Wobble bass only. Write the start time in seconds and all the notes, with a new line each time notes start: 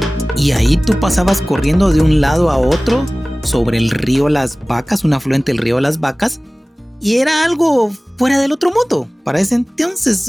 Already playing: A#1
1.82 F1
1.91 C#2
2.00 B1
2.89 B1
3.44 B1
3.97 F#1
5.15 B1
7.57 F#1
7.66 C#2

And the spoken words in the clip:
Y ahí tú pasabas corriendo de un lado a otro sobre el río Las Vacas, un afluente del río Las Vacas. Y era algo fuera del otro mundo para ese entonces.